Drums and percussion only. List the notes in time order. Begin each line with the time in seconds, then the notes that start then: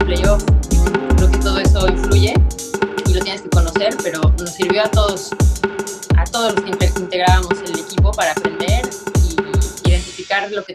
0.01 cross-stick
0.16 closed hi-hat
0.24 cross-stick, open hi-hat
0.40 closed hi-hat
0.48 kick
0.63 closed hi-hat
0.71 open hi-hat
0.86 cross-stick, closed hi-hat
0.94 cross-stick
1.10 cross-stick, closed hi-hat
1.18 kick, open hi-hat
1.34 cross-stick, closed hi-hat
1.41 open hi-hat
1.57 cross-stick
1.65 kick, open hi-hat
1.80 closed hi-hat
1.88 cross-stick
2.04 cross-stick, closed hi-hat
2.12 open hi-hat
2.27 closed hi-hat
2.35 kick
2.51 closed hi-hat
2.59 open hi-hat
2.74 cross-stick, closed hi-hat
2.82 cross-stick
2.98 cross-stick, closed hi-hat
3.05 kick, open hi-hat
3.21 cross-stick, closed hi-hat
3.52 kick, open hi-hat
3.68 closed hi-hat
3.76 cross-stick
3.91 closed hi-hat
3.99 cross-stick, open hi-hat
4.15 closed hi-hat
4.23 kick
4.38 closed hi-hat
4.46 open hi-hat
4.62 cross-stick, closed hi-hat
4.70 cross-stick
4.85 cross-stick, closed hi-hat
4.93 kick, open hi-hat
5.09 cross-stick, closed hi-hat
5.17 open hi-hat
5.32 cross-stick
5.40 kick, open hi-hat
5.56 closed hi-hat
5.64 cross-stick
5.79 cross-stick, closed hi-hat
5.87 open hi-hat
6.03 closed hi-hat
6.10 kick
6.26 closed hi-hat
6.34 open hi-hat
6.49 cross-stick, closed hi-hat
6.57 cross-stick
6.73 cross-stick, closed hi-hat
6.80 kick, open hi-hat
6.96 cross-stick, closed hi-hat
7.27 kick, open hi-hat
7.43 closed hi-hat
7.51 cross-stick
7.66 closed hi-hat
7.74 cross-stick, open hi-hat
7.90 closed hi-hat
7.98 kick
8.13 closed hi-hat
8.21 open hi-hat
8.37 cross-stick, closed hi-hat
8.45 cross-stick
8.60 cross-stick, closed hi-hat
8.68 kick, open hi-hat
8.84 cross-stick, closed hi-hat
8.91 open hi-hat
9.07 cross-stick, closed hi-hat
9.15 kick, open hi-hat
9.30 closed hi-hat
9.38 cross-stick
9.54 kick, cross-stick, closed hi-hat
9.62 open hi-hat
9.77 closed hi-hat
9.85 kick, crash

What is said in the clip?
playoff. Creo que todo eso influye y lo tienes que conocer, pero nos sirvió a todos, a todos los que integrábamos el equipo para aprender y identificar lo que